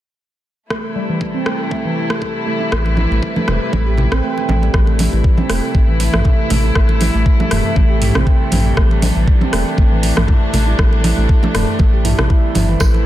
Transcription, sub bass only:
2.72 3.07 A1 medium
3.11 3.20 A1 medium
3.48 3.59 E1 medium
3.73 4.07 A1 medium
4.12 4.21 A1 medium
4.49 4.69 A1 medium
4.74 5.08 A1 medium
5.13 5.22 A1 loud
5.49 5.60 E1 medium
5.75 6.09 A1 medium
6.14 6.23 A1 medium
6.50 6.71 A1 medium
6.75 7.10 A1 loud
7.14 7.24 A1 medium
7.51 7.62 E1 medium
7.76 8.11 A1 medium
8.15 8.24 A1 medium
8.52 8.72 A1 medium
8.77 9.12 A1 medium
9.16 9.25 A1 medium
9.53 9.64 E1 medium
9.78 10.12 A1 medium
10.17 10.26 A1 medium
10.54 10.74 A1 medium
10.79 11.13 A1 loud
11.18 11.27 A1 medium
11.54 11.65 E1 medium
11.80 12.14 A1 medium
12.19 12.28 A1 medium
12.55 12.76 G1 medium
12.80 13.05 A1 loud

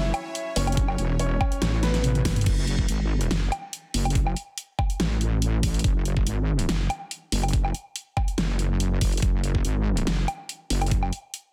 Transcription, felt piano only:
0.00 0.48 E4 medium
0.00 0.48 E5 loud
0.56 1.12 C#4 medium
0.56 1.12 C#5 medium
1.20 1.75 C#4 medium
1.20 1.75 C#5 medium
1.83 2.38 B3 medium
1.83 2.38 B4 loud

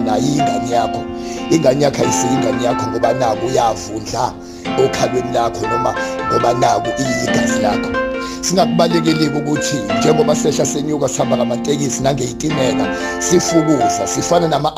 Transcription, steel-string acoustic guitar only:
0.00 0.38 F2 medium
0.00 0.38 C3 medium
0.00 0.38 F3 medium
0.00 0.37 A#3 medium
0.00 0.37 C4 medium
0.00 0.36 F4 medium
0.37 0.69 F3 soft
0.37 0.70 A#3 soft
0.37 0.71 C4 soft
0.37 0.71 F4 soft
0.70 1.35 F3 soft
0.70 1.35 A#3 soft
0.70 1.36 C4 soft
0.70 1.36 F4 soft
1.36 2.01 F3 soft
1.36 2.02 A#3 soft
1.36 2.02 C4 soft
1.36 2.02 F4 medium
2.02 2.35 F2 medium
2.02 2.35 C3 medium
2.02 2.36 F3 medium
2.02 2.35 A3 medium
2.02 2.34 C4 medium
2.02 2.33 F4 medium
2.34 3.32 F3 soft
2.34 3.33 A3 soft
2.34 3.35 C4 soft
2.34 3.36 F4 soft
3.32 4.65 F3 soft
3.32 4.64 A3 soft
3.32 4.65 C4 medium
3.37 4.65 F4 medium
4.65 4.98 F2 medium
4.65 4.98 C3 medium
4.65 4.97 F3 medium
4.65 4.96 A3 medium
4.65 4.96 C4 medium
4.65 4.95 F4 medium
4.96 5.94 F3 soft
4.96 5.94 A3 soft
4.96 5.97 C4 medium
4.96 5.98 F4 medium
5.94 7.27 F3 soft
5.94 7.27 A3 medium
5.94 7.27 C4 soft
5.98 7.27 F4 medium
7.26 7.60 F2 medium
7.26 7.60 C3 medium
7.26 7.60 F3 medium
7.26 7.60 A#3 medium
7.26 7.59 C4 medium
7.26 7.58 F4 medium
7.59 8.56 F3 soft
7.59 8.57 A#3 soft
7.59 8.59 C4 soft
7.59 8.60 F4 soft
8.56 9.89 F3 soft
8.56 9.88 A#3 medium
8.56 9.89 C4 medium
8.61 9.89 F4 medium
9.88 10.21 F2 medium
9.88 10.22 C3 medium
9.88 10.22 F3 medium
9.88 10.21 A#3 medium
9.88 10.20 C4 medium
9.88 10.20 F4 medium
10.21 11.18 F3 soft
10.21 11.19 A#3 soft
10.21 11.21 C4 soft
10.21 11.22 F4 soft
11.19 12.50 F3 medium
11.19 12.50 A#3 medium
11.19 12.50 C4 medium
11.19 12.51 F4 medium
12.49 12.82 F2 medium
12.49 12.83 C3 medium
12.49 12.83 F3 medium
12.49 12.83 A3 medium
12.49 12.82 C4 medium
12.49 12.81 F4 medium
12.82 13.79 F3 soft
12.82 13.80 A3 soft
12.82 13.82 C4 soft
12.82 13.83 F4 soft
13.79 14.61 F3 soft
13.79 14.61 A3 medium
13.79 14.61 C4 medium
13.83 14.61 F4 medium

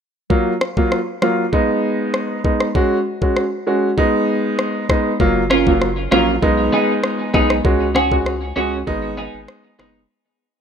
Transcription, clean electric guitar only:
5.50 5.70 C#4 medium
5.50 5.70 F4 medium
5.50 5.70 A#4 medium
6.11 6.31 C#4 medium
6.11 6.31 F4 medium
6.11 6.32 A#4 medium
6.73 6.92 B3 medium
6.73 6.93 D#4 medium
6.73 6.93 G#4 medium
7.34 7.53 B3 medium
7.34 7.54 D#4 medium
7.34 7.54 G#4 medium
7.95 8.14 C#4 medium
7.95 8.15 F#4 medium
7.95 8.15 G#4 loud
8.56 8.76 C#4 medium
8.56 8.76 F#4 medium
8.56 8.76 G#4 medium
9.17 9.37 B3 medium
9.17 9.37 D#4 medium
9.17 9.38 G#4 medium
9.79 9.98 B3 medium
9.79 9.99 D#4 medium
9.79 9.99 G#4 medium

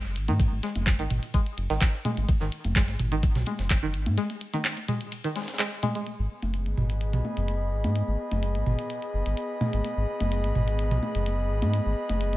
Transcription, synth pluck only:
0.28 0.32 D#3 loud
0.63 0.69 G#3 medium
0.99 1.02 D#3 loud
1.34 1.40 G#3 medium
1.70 1.73 D#3 loud
2.05 2.11 G#3 medium
2.41 2.44 D#3 loud
2.76 2.82 G#3 medium
3.12 3.15 D#3 loud
3.47 3.53 G#3 medium
3.83 3.86 D#3 loud
4.18 4.24 G#3 medium
4.54 4.57 D#3 loud
4.88 4.94 G#3 medium
5.24 5.28 D#3 loud
5.36 5.39 G#3 medium
5.59 5.65 G#3 medium
5.83 5.92 G#3 loud
5.95 6.01 G#3 medium

